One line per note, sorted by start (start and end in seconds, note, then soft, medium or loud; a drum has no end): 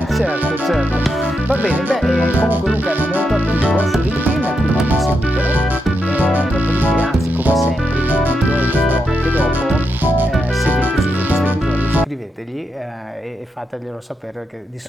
0.09 0.22 D2 loud
0.09 0.18 F#4 medium
0.09 0.18 A4 medium
0.09 long guiro medium
0.27 0.56 D4 medium
0.27 0.56 F#4 medium
0.41 0.47 A3 medium
0.41 0.47 D4 medium
0.41 0.48 F#4 medium
0.41 high conga medium
0.41 short guiro medium
0.57 0.69 A3 medium
0.57 0.88 C#4 medium
0.57 0.70 D4 medium
0.57 0.88 E4 medium
0.57 0.70 F#4 medium
0.57 short guiro medium
0.73 1.06 A1 medium
0.73 long guiro medium
0.90 0.96 A3 medium
0.90 1.05 B3 medium
0.90 0.96 D4 medium
0.90 1.05 D4 medium
0.90 0.96 F#4 medium
1.06 1.31 D2 medium
1.06 1.28 A3 medium
1.06 1.21 D4 medium
1.06 1.29 D4 medium
1.06 1.29 E4 medium
1.06 1.23 F#4 medium
1.06 high conga medium
1.06 short guiro medium
1.22 1.37 C#4 medium
1.22 1.37 E4 medium
1.22 short guiro medium
1.38 1.50 B1 loud
1.38 1.45 B3 medium
1.38 1.45 D4 medium
1.38 long guiro medium
1.54 1.69 G3 medium
1.54 1.71 B3 medium
1.54 high conga medium
1.69 1.85 F#3 medium
1.69 1.75 B3 medium
1.69 1.86 C#4 medium
1.69 1.75 D4 medium
1.69 1.76 F#4 medium
1.69 high conga medium
1.69 short guiro medium
1.86 1.97 B3 medium
1.86 1.94 B3 medium
1.86 1.97 D4 medium
1.86 1.95 D4 medium
1.86 1.97 F#4 medium
1.86 short guiro medium
2.02 2.28 E2 medium
2.02 2.46 G3 medium
2.02 2.47 B3 medium
2.02 long guiro medium
2.18 2.23 B3 medium
2.18 2.24 E4 medium
2.18 2.24 G4 medium
2.34 2.60 E2 medium
2.34 2.56 B3 medium
2.34 2.56 E4 medium
2.34 2.57 G4 medium
2.34 high conga medium
2.34 low conga medium
2.34 short guiro medium
2.51 short guiro medium
2.66 2.79 D2 loud
2.66 2.73 F#4 medium
2.66 2.74 A4 medium
2.66 long guiro medium
2.82 3.12 D4 medium
2.82 3.15 F#4 medium
2.98 3.04 A3 medium
2.98 3.04 D4 medium
2.98 3.04 F#4 medium
2.98 high conga medium
2.98 short guiro medium
3.14 3.25 A3 medium
3.14 3.44 C#4 medium
3.14 3.25 D4 medium
3.14 3.47 E4 medium
3.14 3.26 F#4 medium
3.14 short guiro medium
3.30 3.62 A1 medium
3.30 long guiro medium
3.46 3.51 A3 medium
3.46 3.61 B3 medium
3.46 3.52 D4 medium
3.46 3.63 D4 medium
3.46 3.52 A4 medium
3.61 3.87 F#2 medium
3.61 3.84 A3 medium
3.61 3.77 A3 medium
3.61 3.84 D4 medium
3.61 3.78 E4 medium
3.61 3.84 F#4 medium
3.61 high conga medium
3.61 short guiro medium
3.78 3.94 D4 medium
3.78 3.95 F#4 medium
3.78 short guiro medium
3.94 4.07 B1 loud
3.94 4.02 B3 medium
3.94 4.02 E4 medium
3.94 high conga medium
3.94 long guiro medium
4.05 high conga medium
4.11 4.25 B3 medium
4.11 4.25 D4 medium
4.16 high conga medium
4.25 4.31 B3 medium
4.25 5.02 B3 medium
4.25 4.31 D4 medium
4.25 5.02 D4 medium
4.25 4.32 F#4 medium
4.25 low conga loud
4.25 short guiro medium
4.36 high conga loud
4.42 4.53 B3 medium
4.42 4.53 D4 medium
4.42 4.53 F#4 medium
4.42 short guiro medium
4.58 4.92 D2 medium
4.58 low conga medium
4.58 long guiro medium
4.69 low conga medium
4.73 4.79 A3 medium
4.73 4.79 D4 medium
4.73 4.80 F#4 medium
4.80 low conga medium
4.89 5.16 C#2 medium
4.89 5.12 A3 medium
4.89 5.12 D4 medium
4.89 5.12 F#4 loud
4.89 low conga loud
4.89 short guiro medium
5.06 short guiro medium
5.12 low conga medium
5.22 5.73 B1 medium
5.22 5.38 D4 medium
5.22 5.37 F#4 medium
5.22 high conga soft
5.22 long guiro medium
5.38 5.68 G4 medium
5.38 5.68 B4 loud
5.54 5.76 B3 medium
5.54 5.77 D4 medium
5.54 5.77 F#4 medium
5.54 high conga medium
5.54 short guiro medium
5.70 5.78 E4 medium
5.70 5.77 G4 medium
5.70 short guiro medium
5.86 6.12 F#2 loud
5.86 5.93 D4 medium
5.86 5.93 F#4 medium
5.86 high conga soft
5.86 low conga medium
5.86 long guiro medium
6.02 6.32 C#4 medium
6.02 6.35 E4 loud
6.18 6.44 F#2 medium
6.18 6.41 B3 medium
6.18 6.41 D4 medium
6.18 6.41 F#4 medium
6.18 high conga medium
6.18 short guiro medium
6.34 6.49 B3 medium
6.34 6.49 D4 medium
6.34 short guiro medium
6.50 7.01 A1 medium
6.50 7.11 C#4 medium
6.50 7.11 E4 medium
6.50 high conga soft
6.50 low conga medium
6.50 long guiro medium
6.81 7.04 A3 medium
6.81 7.04 C#4 medium
6.81 7.05 E4 medium
6.81 high conga medium
6.81 short guiro medium
6.98 short guiro medium
7.14 7.40 E2 loud
7.14 high conga soft
7.14 low conga medium
7.14 long guiro medium
7.45 7.71 E2 loud
7.45 7.68 A3 medium
7.45 7.68 C#4 medium
7.45 7.68 E4 loud
7.45 high conga medium
7.45 low conga medium
7.45 short guiro medium
7.61 short guiro medium
7.77 8.28 E1 medium
7.77 7.93 B3 medium
7.77 7.94 D4 medium
7.77 high conga soft
7.77 long guiro medium
7.94 8.24 D4 medium
7.94 8.24 F#4 medium
8.08 8.31 G3 medium
8.08 8.31 B3 medium
8.08 8.32 E4 medium
8.08 high conga medium
8.08 short guiro medium
8.25 8.41 C#4 medium
8.25 8.41 E4 medium
8.25 short guiro medium
8.41 8.67 B1 loud
8.41 8.72 E4 medium
8.41 8.71 G4 medium
8.41 high conga soft
8.41 low conga medium
8.41 long guiro medium
8.73 8.99 B1 loud
8.73 8.96 G3 medium
8.73 8.96 B3 medium
8.73 8.96 E4 medium
8.73 8.89 G4 medium
8.73 8.90 B4 loud
8.73 high conga medium
8.73 short guiro medium
8.89 8.98 G4 medium
8.89 8.98 B4 medium
8.89 short guiro medium
9.05 9.57 E1 medium
9.05 9.21 E4 medium
9.05 9.23 A4 loud
9.05 high conga soft
9.05 long guiro medium
9.23 9.37 E4 medium
9.23 9.39 G4 medium
9.37 9.60 G3 medium
9.37 9.60 B3 medium
9.37 9.53 D4 medium
9.37 9.60 E4 medium
9.37 9.53 F#4 medium
9.37 high conga medium
9.37 short guiro medium
9.53 9.84 C#4 medium
9.53 9.84 E4 medium
9.53 short guiro medium
9.70 9.95 B1 loud
9.70 high conga soft
9.70 low conga medium
9.70 long guiro medium
10.01 10.27 A1 medium
10.01 10.24 G3 medium
10.01 10.24 B3 medium
10.01 10.24 E4 medium
10.01 high conga medium
10.01 short guiro medium
10.18 short guiro medium
10.33 10.84 B1 medium
10.33 10.41 D4 medium
10.33 10.40 F#4 medium
10.33 high conga soft
10.33 low conga medium
10.33 long guiro medium
10.50 10.80 G4 medium
10.50 10.82 B4 loud
10.65 10.87 B3 medium
10.65 10.87 D4 medium
10.65 10.88 F#4 medium
10.65 high conga medium
10.65 short guiro medium
10.81 10.96 E4 medium
10.81 10.96 G4 medium
10.81 short guiro medium
10.96 11.23 F#2 loud
10.96 11.12 D4 medium
10.96 11.13 F#4 medium
10.96 high conga soft
10.96 low conga medium
10.96 long guiro medium
11.14 11.43 C#4 medium
11.14 11.43 E4 medium
11.29 11.55 F#2 loud
11.29 11.51 B3 medium
11.29 11.52 D4 medium
11.29 11.52 F#4 medium
11.29 high conga medium
11.29 short guiro medium
11.44 11.53 B3 medium
11.44 11.52 D4 medium
11.44 short guiro medium
11.61 12.05 A1 medium
11.61 12.05 C#4 medium
11.61 12.05 E4 medium
11.61 high conga soft
11.61 long guiro medium
11.93 12.05 A3 medium
11.93 12.05 C#4 medium
11.93 12.05 E4 medium
11.93 high conga medium
11.93 short guiro medium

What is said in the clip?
certo, certo. Va bene, beh, eh, comunque Luca è molto attivo su LinkedIn, quindi seguitelo. E dopodiché, anzi, come sempre, io invito e lo farò anche dopo. Eh, se vi è piaciuto questo episodio scrivetegli eh, e, fateglielo sapere perché di grazie.